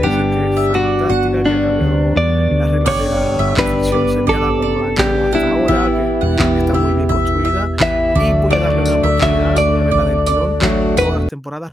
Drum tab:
CC |--------|x-------|--------|--------|
TB |--------|--------|--------|-x-x-x-x|
CP |--------|--x---x-|--x---x-|--x---x-|
BD |--------|o-o-o-o-|o-o-o-oo|--o-o-o-|